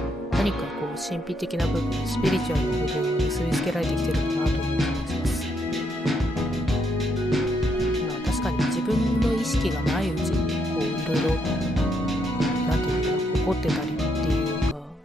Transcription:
Already playing: A#3 C#4 F4 G#4 A#4
0.31 A#1 A#3 C#4 F4 G#4 A#4, kick, snare, crash
0.48 C#6
0.66 A#5
0.80 G#5
0.97 F5
1.12 C#5
1.59 G#1 G#3 B3 C#4 D#4 F#4 A#4 B4 F#5, kick, closed hi-hat
1.75 closed hi-hat, muted conga
1.91 closed hi-hat, high conga
2.02 A#3
2.08 B3, closed hi-hat
2.24 snare, muted conga
2.39 closed hi-hat, muted conga
2.55 F#4, kick, closed hi-hat, low conga
2.71 A#1, closed hi-hat, high conga
2.88 F#4, closed hi-hat
3.03 closed hi-hat, muted conga
3.19 muted fingered electric bass stroke, kick, closed hi-hat, high conga
3.23 D#4
3.35 B1, closed hi-hat
3.51 D#4, snare, muted conga, high conga
3.66 closed hi-hat, high conga
3.82 C#2 E3 B3 C#4 E4 F#4 C#5 D#5 G#5, closed hi-hat, low conga
3.90 G#4
3.98 closed hi-hat, high conga
4.14 kick, closed hi-hat, muted conga
4.18 E4
4.30 closed hi-hat, muted conga
4.45 C#2, kick, closed hi-hat, high conga
4.63 closed hi-hat
4.77 C#4, snare, muted conga
4.95 closed hi-hat
5.08 E2 E3 F#3 B3 D#4 F#4 G#4 E5, closed hi-hat, low conga
5.15 G#3
5.25 kick, snare, closed hi-hat, high conga
5.41 E4, closed hi-hat
5.56 closed hi-hat, muted conga
5.72 closed hi-hat, high conga
5.90 closed hi-hat
6.05 snare, high conga
6.20 kick, closed hi-hat, high conga
6.36 F#1 E3 G#3 B3 D#4 G#4, closed hi-hat, low conga
6.52 closed hi-hat, high conga
6.67 G#1 D#3 G#3 A#3 B3 F#4 G#4 D#5, kick, closed hi-hat
6.84 closed hi-hat
6.99 closed hi-hat, high conga
7.16 F#4, closed hi-hat
7.32 snare
7.47 closed hi-hat, muted conga
7.63 F#4, kick, closed hi-hat, low conga
7.79 A#1, snare, closed hi-hat, high conga
7.94 D#4, closed hi-hat
8.10 closed hi-hat, muted conga
8.26 B3, muted fingered electric bass stroke, kick, closed hi-hat, high conga
8.43 B1, closed hi-hat
8.59 snare, high conga
8.74 closed hi-hat, muted conga, high conga
8.89 C#2 D#3 E3 G#3 B3 C#4 B4 E5, open hi-hat, low conga
9.06 closed hi-hat, high conga
9.22 C#4, kick, closed hi-hat, muted conga
9.38 closed hi-hat
9.53 C#2, kick, closed hi-hat, high conga
9.71 D#4, closed hi-hat
9.86 snare
10.02 closed hi-hat
10.11 F#4
10.17 E2 E3 F#3 G#3 B3 E4 D#5 G#5, closed hi-hat, low conga
10.33 kick, closed hi-hat, high conga
10.49 closed hi-hat
10.64 closed hi-hat
10.81 closed hi-hat, high conga
10.98 closed hi-hat
11.14 snare, muted conga, high conga
11.29 kick, closed hi-hat, muted conga
11.44 F#1 E3 F#3 G#3 B3 D#4, closed hi-hat, low conga
11.61 closed hi-hat, high conga
11.76 G#1 B2 F#3 G#3 C#4 D#4 A#4 B4 F#5, kick, closed hi-hat
11.92 closed hi-hat, muted conga
12.08 closed hi-hat, high conga
12.24 B3, closed hi-hat
12.40 snare, muted conga
12.56 closed hi-hat, muted conga
12.71 F#4, muted fingered electric bass stroke, kick, closed hi-hat, low conga
12.87 A#1, snare, closed hi-hat, high conga
12.98 G#4
13.03 F#4, closed hi-hat, muted conga
13.19 closed hi-hat, muted conga
13.35 D#4, muted fingered electric bass stroke, kick, closed hi-hat, high conga
13.51 B1, closed hi-hat
13.67 D#4, snare, high conga
13.82 closed hi-hat, high conga
13.97 C#2 C#3 E3 G#3 B3 E4 C#5 D#5 G#5, closed hi-hat, low conga
14.15 closed hi-hat, high conga
14.30 E4, kick, closed hi-hat, muted conga
14.46 closed hi-hat, muted conga
14.62 C#2, kick, closed hi-hat, high conga

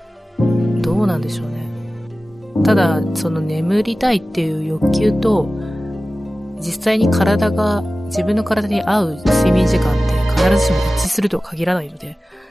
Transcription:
0.38 A#2 F3 G#3 C#4 C5
2.55 G#2 D#3
2.60 F#3 C4
2.66 A#4
4.81 C#2 C#3 F3 D#4 C5
7.01 F2 F3 A3 D#4
7.06 C5
8.15 D#5
8.73 F5
9.25 A#1 G#3 A#3 C#4 G#4 D#5 A#5 C6, brush sweep, snare
9.29 D#4 C5
10.37 A#4 C#5, brush sweep, snare, hi-hat pedal

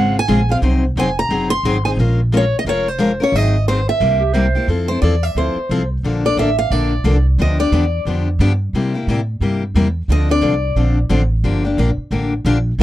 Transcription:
Already playing: G#1 C#3 G#3 C4 F4 G#4 F#5
0.19 G#5
0.28 A#1 C#3 G#3 C4 F4 G#4
0.49 C4 F4 G#4 F5
0.62 C2 C3 F#3 C4 D#4 G#4 C5
0.96 F1 C3 F#3 C4 D#4 G#4 C5 G#5
1.19 A#5
1.29 F#1 C3 F#3 C4 D#4 G#4 C5
1.50 C6
1.63 G#1 C3 F#3 C4 D#4 G#4 C5
1.85 C4 D#4 G#4 C5 G#5
1.97 A#1 F3 G#3 C#4 F4 A#4
2.32 F3 G#3 C#4 F4 A#4
2.37 C#5
2.59 D#5
2.65 F1 F3 G#3 C#4 F4 A#4
2.69 C#5
2.88 C5
2.98 F3 G#3 C#4 F4 A#4
3.20 C#4 F4 A#4 C#5
3.32 G#1 D#3 F#3 C4 D#4 G#4 D#5
3.68 D#3 F#3 C4 D#4 G#4 C5
3.89 E5
4.00 C2 C3 G3 A#3 E4 G4
4.20 G4
4.33 C3 G3 A#3 E4 G4 C5
4.55 A#3 E4 G4
4.68 F2 F3 C4 E4 A4
4.88 C4 E4 A4 C5
5.02 E2 F3 C4 E4 A4 D5
5.23 E5
5.35 D2 F3 C4 E4 A4 C5
5.55 muted upright bass stroke
5.69 C2 F3 C4 E4 A4
6.03 A#1 D3 F3 A#3 D4 A4
6.25 A#3 D4 A4 D5
6.37 A1 D3 F3 A#3 D4 A4 E5
6.59 F5
6.70 A#1 D3 F3 A#3 D4 A4 D5
7.04 C2 D3 F3 A#3 D4 A4
7.38 D2 D3 F3 B3 D4 G4 D#5
7.59 B3 D4 G4 D5
7.72 E2 D3 F3 B3 D4 G4
8.05 F2 D3 F3 B3 D4 G4
8.39 G2 D3 F3 B3 D4 G4
8.73 C3 G3 A#3 E4 G4
8.94 A#3 E4 G4
9.07 A2 C3 G3 A#3 E4 G4
9.41 G2 C3 G3 A#3 E4 G4
9.75 E2 C3 G3 A#3 E4 G4
10.08 D2 D3 F3 C4 D4 A4 D#5
10.29 C4 D4 A4 D5
10.41 C2 D3 F3 C4 D4 A4
10.75 A#1 D3 F3 C4 D4 A4
11.09 A1 D3 F3 C4 D4 A4
11.44 G1 D3 F3 A#3 D4 G4
11.64 A#3 D4 G4
11.77 A#1 D3 F3 A#3 D4 G4
11.97 muted upright bass stroke
12.11 A1 D3 F3 A#3 D4 G4
12.45 A#1 D3 F3 A#3 D4 G4
12.78 C2 C3 G3 A#3

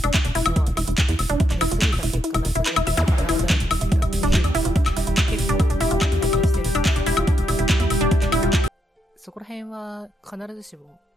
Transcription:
0.04 E1 D4, closed hi-hat, high woodblock
0.14 E4, kick, clap, closed hi-hat
0.25 E1 D4, closed hi-hat
0.35 E1 E4, open hi-hat
0.46 E1 F4, closed hi-hat, high woodblock
0.56 kick, closed hi-hat
0.67 E1, closed hi-hat
0.77 E1 E4, open hi-hat, high woodblock
0.88 E1 E4, closed hi-hat
0.98 E4, kick, clap, closed hi-hat
1.08 E2 E4, closed hi-hat
1.19 E1, open hi-hat, high woodblock
1.29 E1 D4, closed hi-hat
1.40 E4, kick, closed hi-hat
1.50 E1 D4, clap, closed hi-hat
1.61 E1 E4, open hi-hat, high woodblock
1.71 E1 F4, closed hi-hat
1.82 kick, clap, closed hi-hat
1.92 E1, open hi-hat, high woodblock
2.03 E1 E4, open hi-hat
2.13 E1 E4, closed hi-hat
2.24 E4, closed hi-hat
2.34 E1 E4, closed hi-hat, high woodblock
2.45 E1, open hi-hat
2.55 E1 E4, closed hi-hat
2.66 B4, clap, closed hi-hat
2.76 E1 E4, closed hi-hat, high woodblock
2.87 E1 E5, open hi-hat
2.97 E2 E4, closed hi-hat, zap
3.08 G3 E4 G4, kick, closed hi-hat
3.18 E1 D4, closed hi-hat
3.29 E1 E4, open hi-hat, high woodblock
3.39 E1 F4, closed hi-hat
3.50 D4, kick, clap, closed hi-hat
3.60 E1, closed hi-hat
3.71 E1 E4, open hi-hat, high woodblock
3.81 E1 E4, closed hi-hat
3.92 E4, kick, closed hi-hat
4.02 E1 E4, closed hi-hat, high woodblock
4.13 E1, open hi-hat
4.23 E1 D4, closed hi-hat
4.34 E4, kick, clap, closed hi-hat
4.44 E2 D4, closed hi-hat, high woodblock
4.55 E1 E4, open hi-hat
4.65 E1 F4, closed hi-hat
4.76 D4, kick, closed hi-hat
4.86 E1, clap, closed hi-hat, high woodblock
4.97 E1 E4, open hi-hat
5.07 E1 E4, closed hi-hat
5.18 E4, kick, clap, closed hi-hat, high woodblock
5.28 E1 E4, open hi-hat
5.39 E1, open hi-hat
5.49 E1 D4, closed hi-hat
5.60 E4, kick, closed hi-hat, high woodblock
5.70 E1 D4, closed hi-hat
5.80 E1 E4, open hi-hat
5.91 E1 F4, closed hi-hat
6.01 D4, kick, clap, closed hi-hat, high woodblock
6.12 E2, closed hi-hat
6.22 E1 E4, open hi-hat
6.33 E1 E4, closed hi-hat, high woodblock
6.43 E4, kick, closed hi-hat
6.54 E1 E4, closed hi-hat
6.64 E1, open hi-hat
6.75 E1 D4, closed hi-hat, high woodblock
6.85 E4, kick, clap, closed hi-hat
6.96 E1 D4, closed hi-hat
7.06 E1 E4, open hi-hat
7.17 E1 F4, closed hi-hat, high woodblock
7.27 D4, kick, closed hi-hat
7.38 E1, closed hi-hat
7.48 E1 E4, open hi-hat, high woodblock
7.59 E1 E4, closed hi-hat
7.69 E4, kick, clap, closed hi-hat
7.80 E2 E4, closed hi-hat
7.90 E1, open hi-hat, high woodblock
8.01 E1 D4, closed hi-hat
8.11 E4, kick, closed hi-hat
8.22 E1 D4, clap, closed hi-hat
8.32 E1 E4, open hi-hat, high woodblock
8.43 E1 F4, closed hi-hat
8.53 D4, kick, clap, closed hi-hat
8.64 E1, open hi-hat, high woodblock

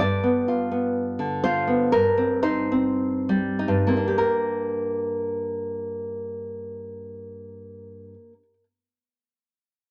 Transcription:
0.00 G2 D5
0.23 B3
0.48 F4
0.71 B3
1.19 D3
1.44 F4 C5
1.67 B3
1.92 G2 A#4
2.18 C4
2.42 D#4 C5
2.72 C4
3.29 G3
3.59 D#4
3.68 G2
3.87 A#3 C4
3.97 D4
4.08 G4
4.18 A#4

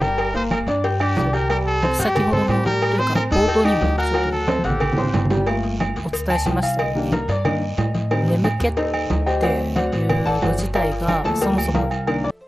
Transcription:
Already playing: G1
0.01 G3 G4 A#4 G5, low conga, short guiro
0.18 cowbell, high conga, low agogo, long guiro, claves
0.34 A#3 A#4 C5 A#5, cowbell, high conga
0.51 A#4, cowbell, high conga, low timbale, low agogo, short guiro, claves
0.67 G2 D4 D5 D6, cowbell, high conga, short guiro
0.84 G4 G5 G6, cowbell, high conga, low agogo, long guiro
1.00 D4 G4 D5 D6, high conga, low agogo, claves
1.16 C2, cowbell, high conga, low timbale, short guiro
1.33 G4 A#4 G5 G6, high conga, low agogo, short guiro
1.50 G3 G4 A#4 G5, cowbell, high conga, low agogo, long guiro, claves
1.66 A4, high conga
1.83 C4 C5 C6, cowbell, high conga, low timbale, low agogo, short guiro
1.99 G2 G4 G5 G6, cowbell, high conga, low agogo, short guiro
2.15 cowbell, high conga, low conga, low agogo, long guiro, claves
2.31 G2 C4 A4 C5 C6, high conga, low conga
2.48 A2 G4, cowbell, high conga, low timbale, low agogo, short guiro
2.65 G3 G4 A#4 G5, cowbell, high conga, short guiro
2.82 cowbell, high conga, low agogo, long guiro, claves
2.98 C4 C5 C6, cowbell, high conga
3.15 A#4, cowbell, high conga, low timbale, low agogo, short guiro, claves
3.31 D#2 D#4 A4 D#5 D#6, cowbell, high conga, short guiro
3.48 G4 G5 G6, cowbell, high conga, low agogo, long guiro
3.64 D#4 G4 D#5 D#6, high conga, low agogo, claves
3.81 D2, cowbell, high conga, low timbale, short guiro
3.98 F#4 A#4 F#5 F#6, high conga, low agogo, short guiro
4.14 F#3 F#4 F#5, cowbell, high conga, low agogo, long guiro, claves
4.31 A4, high conga
4.47 C4 C5 C6, cowbell, high conga, high timbale, low agogo, short guiro
4.59 high conga
4.63 A1 G4 A4 F#5 F#6, cowbell, low agogo, short guiro
4.70 low conga
4.80 cowbell, low conga, low agogo, long guiro, claves
4.93 low conga
4.97 A1 C4 C5 C6, low timbale
5.04 low conga
5.13 G1, cowbell, low conga, low timbale, low agogo, short guiro
5.25 low conga
5.30 G3 G4 G5, cowbell, low timbale, short guiro
5.37 low conga
5.46 A3 A#3 F4, cowbell, low agogo, long guiro, claves
5.63 cowbell, high conga
5.80 cowbell, high conga, low timbale, low agogo, short guiro, claves
5.96 D2, cowbell, high conga, short guiro
6.13 cowbell, high conga, low agogo, long guiro
6.30 A5, high conga, low agogo, claves
6.45 C2 G5, cowbell, high conga, low timbale, short guiro
6.63 F5, high conga, low agogo, short guiro
6.79 D#5, cowbell, high conga, low agogo, long guiro, claves
6.95 D#3 A#3 D4 G4, high conga
7.12 A#4, cowbell, high conga, low timbale, low agogo, short guiro
7.28 G2 D5, cowbell, high conga, low agogo, short guiro
7.45 D#3 A#3 D4 D#5, cowbell, high conga, low conga, low agogo, long guiro, claves
7.62 high conga
7.77 A2, cowbell, high conga, low timbale, low agogo, short guiro
7.95 cowbell, high conga, short guiro
8.11 D#3 G3 C4, cowbell, high conga, low agogo, long guiro, claves
8.27 cowbell, high conga
8.44 cowbell, high conga, low timbale, low agogo, short guiro, claves
8.60 D#2, cowbell, high conga, short guiro
8.77 D#4 A4 C5 D#5, cowbell, high conga, low agogo, long guiro
8.94 high conga, low agogo, claves
9.10 D2, cowbell, high conga, low timbale, short guiro
9.26 G4 C5 D#5 G5, high conga, low agogo, short guiro
9.42 F#3 A3 C4 F#4 C5 D5 F#5, cowbell, high conga, low agogo, long guiro, claves
9.60 high conga
9.76 F#4 C5 D5 F#5, cowbell, high conga, low timbale, low agogo, short guiro
9.92 A1, cowbell, high conga, low agogo, short guiro
10.09 cowbell, high conga, low conga, low agogo, long guiro, claves
10.25 A1 A4 D5 F#5 A5, high conga
10.41 G1 F#4 C5 D5 F#5, cowbell, high conga, low timbale, low agogo, short guiro
10.59 cowbell, high conga, short guiro
10.75 F4 A#4 D5 F5, cowbell, high conga, low agogo, long guiro, claves
10.92 cowbell, high conga
11.08 cowbell, high conga, low timbale, low agogo, short guiro, claves
11.24 D2 F3 A3 A#3 A4 A5, cowbell, high conga, short guiro
11.41 G4 A#4 D5 G5, cowbell, high conga, low agogo, long guiro
11.58 high conga, low agogo, claves
11.74 C2 A#4 F5 G5 A#5, cowbell, high conga, low timbale, short guiro
11.91 high conga, low agogo, short guiro
12.07 D#3 A#3 D4, cowbell, high conga, low agogo, long guiro, claves
12.24 D5 D6, high conga

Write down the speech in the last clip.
その、先ほども、というか冒頭にもちょっとお伝えしましたように、眠気っていうの自体がそもそも